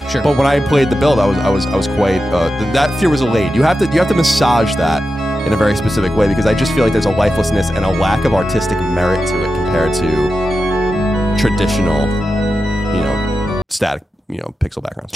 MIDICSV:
0, 0, Header, 1, 2, 480
1, 0, Start_track
1, 0, Tempo, 639659
1, 522, Time_signature, 4, 2, 24, 8
1, 10220, End_track
2, 0, Start_track
2, 0, Title_t, "Pipe organ"
2, 0, Program_c, 0, 19
2, 0, Note_on_c, 0, 37, 78
2, 0, Note_on_c, 0, 49, 73
2, 32, Note_on_c, 0, 76, 63
2, 33, Note_on_c, 0, 61, 60
2, 143, Note_off_c, 0, 61, 0
2, 151, Note_on_c, 0, 63, 48
2, 178, Note_off_c, 0, 76, 0
2, 195, Note_on_c, 0, 85, 61
2, 257, Note_off_c, 0, 63, 0
2, 278, Note_on_c, 0, 61, 61
2, 341, Note_off_c, 0, 85, 0
2, 357, Note_on_c, 0, 68, 63
2, 387, Note_off_c, 0, 61, 0
2, 490, Note_off_c, 0, 49, 0
2, 491, Note_off_c, 0, 37, 0
2, 496, Note_off_c, 0, 68, 0
2, 518, Note_on_c, 0, 36, 80
2, 518, Note_on_c, 0, 48, 78
2, 518, Note_on_c, 0, 78, 67
2, 664, Note_off_c, 0, 78, 0
2, 679, Note_on_c, 0, 68, 64
2, 824, Note_off_c, 0, 68, 0
2, 843, Note_on_c, 0, 80, 69
2, 986, Note_off_c, 0, 80, 0
2, 997, Note_on_c, 0, 78, 68
2, 998, Note_on_c, 0, 63, 63
2, 1107, Note_off_c, 0, 63, 0
2, 1142, Note_off_c, 0, 78, 0
2, 1161, Note_on_c, 0, 87, 82
2, 1236, Note_on_c, 0, 63, 64
2, 1305, Note_off_c, 0, 87, 0
2, 1318, Note_on_c, 0, 68, 63
2, 1347, Note_off_c, 0, 63, 0
2, 1462, Note_off_c, 0, 36, 0
2, 1464, Note_off_c, 0, 48, 0
2, 1464, Note_off_c, 0, 68, 0
2, 1477, Note_on_c, 0, 36, 69
2, 1479, Note_on_c, 0, 48, 66
2, 1479, Note_on_c, 0, 78, 72
2, 1600, Note_on_c, 0, 63, 64
2, 1624, Note_off_c, 0, 78, 0
2, 1641, Note_on_c, 0, 68, 65
2, 1710, Note_off_c, 0, 63, 0
2, 1786, Note_off_c, 0, 68, 0
2, 1801, Note_on_c, 0, 80, 66
2, 1946, Note_off_c, 0, 80, 0
2, 1966, Note_on_c, 0, 63, 64
2, 1966, Note_on_c, 0, 78, 62
2, 2073, Note_off_c, 0, 63, 0
2, 2109, Note_off_c, 0, 78, 0
2, 2129, Note_on_c, 0, 87, 65
2, 2209, Note_on_c, 0, 63, 66
2, 2271, Note_off_c, 0, 87, 0
2, 2284, Note_on_c, 0, 68, 65
2, 2316, Note_off_c, 0, 63, 0
2, 2414, Note_off_c, 0, 36, 0
2, 2415, Note_off_c, 0, 48, 0
2, 2422, Note_off_c, 0, 68, 0
2, 2442, Note_on_c, 0, 49, 81
2, 2443, Note_on_c, 0, 37, 78
2, 2443, Note_on_c, 0, 76, 71
2, 2589, Note_off_c, 0, 76, 0
2, 2608, Note_on_c, 0, 68, 66
2, 2751, Note_off_c, 0, 68, 0
2, 2768, Note_on_c, 0, 80, 69
2, 2911, Note_off_c, 0, 80, 0
2, 2933, Note_on_c, 0, 76, 68
2, 2934, Note_on_c, 0, 61, 64
2, 3039, Note_off_c, 0, 61, 0
2, 3049, Note_on_c, 0, 63, 53
2, 3073, Note_off_c, 0, 76, 0
2, 3094, Note_on_c, 0, 85, 91
2, 3150, Note_off_c, 0, 63, 0
2, 3168, Note_on_c, 0, 61, 67
2, 3233, Note_off_c, 0, 85, 0
2, 3250, Note_on_c, 0, 68, 68
2, 3274, Note_off_c, 0, 61, 0
2, 3391, Note_off_c, 0, 68, 0
2, 3404, Note_on_c, 0, 56, 68
2, 3407, Note_on_c, 0, 76, 72
2, 3512, Note_off_c, 0, 56, 0
2, 3549, Note_off_c, 0, 76, 0
2, 3563, Note_on_c, 0, 68, 71
2, 3707, Note_off_c, 0, 68, 0
2, 3722, Note_on_c, 0, 80, 69
2, 3867, Note_off_c, 0, 80, 0
2, 3884, Note_on_c, 0, 61, 63
2, 3886, Note_on_c, 0, 76, 66
2, 3992, Note_off_c, 0, 61, 0
2, 4009, Note_on_c, 0, 63, 55
2, 4029, Note_off_c, 0, 76, 0
2, 4047, Note_on_c, 0, 85, 65
2, 4110, Note_off_c, 0, 63, 0
2, 4123, Note_on_c, 0, 61, 66
2, 4190, Note_off_c, 0, 85, 0
2, 4208, Note_on_c, 0, 68, 71
2, 4231, Note_off_c, 0, 61, 0
2, 4333, Note_off_c, 0, 49, 0
2, 4334, Note_off_c, 0, 37, 0
2, 4343, Note_off_c, 0, 68, 0
2, 4363, Note_on_c, 0, 76, 78
2, 4365, Note_on_c, 0, 28, 86
2, 4366, Note_on_c, 0, 40, 84
2, 4507, Note_off_c, 0, 76, 0
2, 4524, Note_on_c, 0, 68, 67
2, 4667, Note_off_c, 0, 68, 0
2, 4682, Note_on_c, 0, 80, 74
2, 4825, Note_off_c, 0, 80, 0
2, 4841, Note_on_c, 0, 61, 68
2, 4842, Note_on_c, 0, 76, 76
2, 4949, Note_off_c, 0, 61, 0
2, 4959, Note_on_c, 0, 63, 58
2, 4986, Note_off_c, 0, 76, 0
2, 4999, Note_on_c, 0, 85, 92
2, 5063, Note_off_c, 0, 63, 0
2, 5080, Note_on_c, 0, 61, 70
2, 5144, Note_off_c, 0, 85, 0
2, 5159, Note_on_c, 0, 68, 70
2, 5189, Note_off_c, 0, 61, 0
2, 5304, Note_off_c, 0, 68, 0
2, 5310, Note_off_c, 0, 28, 0
2, 5310, Note_off_c, 0, 40, 0
2, 5325, Note_on_c, 0, 28, 72
2, 5325, Note_on_c, 0, 40, 73
2, 5325, Note_on_c, 0, 76, 72
2, 5445, Note_on_c, 0, 61, 67
2, 5467, Note_off_c, 0, 76, 0
2, 5481, Note_on_c, 0, 68, 68
2, 5551, Note_off_c, 0, 61, 0
2, 5624, Note_off_c, 0, 68, 0
2, 5636, Note_on_c, 0, 80, 74
2, 5781, Note_off_c, 0, 80, 0
2, 5796, Note_on_c, 0, 61, 65
2, 5797, Note_on_c, 0, 76, 75
2, 5905, Note_off_c, 0, 61, 0
2, 5911, Note_on_c, 0, 63, 60
2, 5941, Note_off_c, 0, 76, 0
2, 5954, Note_on_c, 0, 85, 66
2, 6017, Note_off_c, 0, 63, 0
2, 6031, Note_on_c, 0, 61, 71
2, 6099, Note_off_c, 0, 85, 0
2, 6116, Note_on_c, 0, 68, 67
2, 6142, Note_off_c, 0, 61, 0
2, 6252, Note_off_c, 0, 28, 0
2, 6252, Note_off_c, 0, 40, 0
2, 6253, Note_off_c, 0, 68, 0
2, 6274, Note_on_c, 0, 76, 80
2, 6275, Note_on_c, 0, 30, 87
2, 6275, Note_on_c, 0, 42, 90
2, 6419, Note_off_c, 0, 76, 0
2, 6435, Note_on_c, 0, 69, 73
2, 6580, Note_off_c, 0, 69, 0
2, 6604, Note_on_c, 0, 81, 78
2, 6745, Note_off_c, 0, 81, 0
2, 6758, Note_on_c, 0, 76, 78
2, 6759, Note_on_c, 0, 61, 71
2, 6866, Note_off_c, 0, 61, 0
2, 6879, Note_on_c, 0, 62, 58
2, 6901, Note_off_c, 0, 76, 0
2, 6916, Note_on_c, 0, 85, 99
2, 6981, Note_off_c, 0, 62, 0
2, 7003, Note_on_c, 0, 61, 69
2, 7061, Note_off_c, 0, 85, 0
2, 7081, Note_on_c, 0, 69, 72
2, 7108, Note_off_c, 0, 61, 0
2, 7224, Note_off_c, 0, 69, 0
2, 7239, Note_on_c, 0, 76, 76
2, 7241, Note_on_c, 0, 49, 70
2, 7348, Note_off_c, 0, 49, 0
2, 7383, Note_off_c, 0, 76, 0
2, 7404, Note_on_c, 0, 69, 74
2, 7545, Note_off_c, 0, 69, 0
2, 7564, Note_on_c, 0, 81, 81
2, 7704, Note_off_c, 0, 81, 0
2, 7724, Note_on_c, 0, 76, 78
2, 7727, Note_on_c, 0, 61, 68
2, 7830, Note_off_c, 0, 61, 0
2, 7842, Note_on_c, 0, 62, 58
2, 7864, Note_off_c, 0, 76, 0
2, 7881, Note_on_c, 0, 85, 73
2, 7942, Note_off_c, 0, 62, 0
2, 7959, Note_on_c, 0, 61, 70
2, 8022, Note_off_c, 0, 85, 0
2, 8035, Note_on_c, 0, 69, 76
2, 8065, Note_off_c, 0, 61, 0
2, 8165, Note_off_c, 0, 30, 0
2, 8165, Note_off_c, 0, 42, 0
2, 8172, Note_off_c, 0, 69, 0
2, 8196, Note_on_c, 0, 76, 82
2, 8197, Note_on_c, 0, 44, 91
2, 8199, Note_on_c, 0, 32, 92
2, 8339, Note_off_c, 0, 76, 0
2, 8356, Note_on_c, 0, 71, 70
2, 8499, Note_off_c, 0, 71, 0
2, 8515, Note_on_c, 0, 83, 101
2, 8658, Note_off_c, 0, 83, 0
2, 8672, Note_on_c, 0, 76, 73
2, 8673, Note_on_c, 0, 59, 73
2, 8781, Note_off_c, 0, 59, 0
2, 8793, Note_on_c, 0, 61, 60
2, 8816, Note_off_c, 0, 76, 0
2, 8835, Note_on_c, 0, 83, 73
2, 8895, Note_off_c, 0, 61, 0
2, 8918, Note_on_c, 0, 59, 71
2, 8977, Note_off_c, 0, 83, 0
2, 8998, Note_on_c, 0, 71, 72
2, 9023, Note_off_c, 0, 59, 0
2, 9139, Note_off_c, 0, 71, 0
2, 9146, Note_off_c, 0, 44, 0
2, 9147, Note_off_c, 0, 32, 0
2, 9161, Note_on_c, 0, 44, 77
2, 9161, Note_on_c, 0, 76, 77
2, 9162, Note_on_c, 0, 32, 76
2, 9277, Note_on_c, 0, 59, 73
2, 9300, Note_off_c, 0, 76, 0
2, 9316, Note_on_c, 0, 71, 74
2, 9382, Note_off_c, 0, 59, 0
2, 9456, Note_off_c, 0, 71, 0
2, 9482, Note_on_c, 0, 83, 74
2, 9620, Note_off_c, 0, 83, 0
2, 9637, Note_on_c, 0, 59, 70
2, 9638, Note_on_c, 0, 76, 74
2, 9741, Note_off_c, 0, 59, 0
2, 9755, Note_on_c, 0, 61, 58
2, 9777, Note_off_c, 0, 76, 0
2, 9793, Note_on_c, 0, 83, 73
2, 9855, Note_off_c, 0, 61, 0
2, 9868, Note_on_c, 0, 59, 70
2, 9935, Note_off_c, 0, 83, 0
2, 9954, Note_on_c, 0, 71, 75
2, 9976, Note_off_c, 0, 59, 0
2, 10085, Note_off_c, 0, 44, 0
2, 10086, Note_off_c, 0, 32, 0
2, 10088, Note_off_c, 0, 71, 0
2, 10110, Note_on_c, 0, 74, 78
2, 10111, Note_on_c, 0, 30, 85
2, 10113, Note_on_c, 0, 42, 84
2, 10220, Note_off_c, 0, 30, 0
2, 10220, Note_off_c, 0, 42, 0
2, 10220, Note_off_c, 0, 74, 0
2, 10220, End_track
0, 0, End_of_file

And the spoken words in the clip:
Sure. But when I played the build, I was I was I was quite uh, th- that fear was allayed. You have to you have to massage that in a very specific way because I just feel like there's a lifelessness and a lack of artistic merit to it compared to traditional, you know, static, you know, pixel backgrounds.